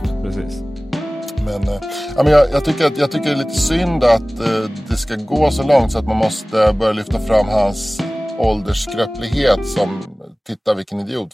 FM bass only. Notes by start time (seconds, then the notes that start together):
0.05 F1
2.08 F1
2.27 F1
3.58 G#1
5.36 C#2
5.62 C#2
5.80 C#2
7.11 F1
9.14 F1
9.33 F1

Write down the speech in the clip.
Precis. Men, ja, men jag, jag, tycker att, jag tycker det är lite synd att äh, det ska gå så långt så att man måste börja lyfta fram hans åldersskröplighet som titta vilken idiot.